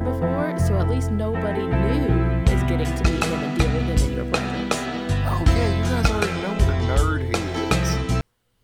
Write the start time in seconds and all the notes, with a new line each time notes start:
Already playing: F1
0.04 C4 E4 A4
0.21 F3 C4 E4 A4
0.58 F1 F3 C4 E4 A4
0.80 C4 E4 A4
1.33 F3 C4 E4 A4
1.54 C4 E4 A4
1.71 C2 F3 C4 E4 A4
1.92 C4 E4 A4
2.08 B1 F3 C4 E4 A4
2.46 C2 C3 G3 B3 E4, kick, closed hi-hat
2.83 C3 G3 B3 E4, closed hi-hat
3.04 G3 B3 E4, kick, cross-stick
3.21 C3 G3 B3 E4, cross-stick, closed hi-hat
3.58 C2 C3 G3 B3 E4, kick, cross-stick, closed hi-hat
3.79 G3 B3 E4
3.97 kick, closed hi-hat
4.33 C3 G3 B3 E4, cross-stick, closed hi-hat
4.55 G3 B3 E4
4.71 C3 G3 B3 E4, cross-stick, closed hi-hat
4.92 G3 B3 E4
5.09 G1 C3 G3 B3 E4, closed hi-hat
5.46 F1 F3 C4 E4 A4, kick, closed hi-hat
5.83 F3 C4 E4 A4, closed hi-hat
6.04 C4 E4 A4, kick, cross-stick
6.22 F3 C4 E4 A4, cross-stick, closed hi-hat
6.59 F1 F3 C4 E4 A4, kick, closed hi-hat
6.80 C4 E4 A4
6.96 kick, closed hi-hat
7.34 F3 C4 E4 A4, cross-stick, closed hi-hat
7.54 C4 E4 A4
7.71 C2 F3 C4 E4 A4, cross-stick, closed hi-hat
7.92 C4 E4 A4
8.09 B1 F3 C4 E4 A4, closed hi-hat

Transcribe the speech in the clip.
before, so at least nobody new is getting to meet him and deal with him in your presence. Oh yeah, you guys already know what a nerd he is.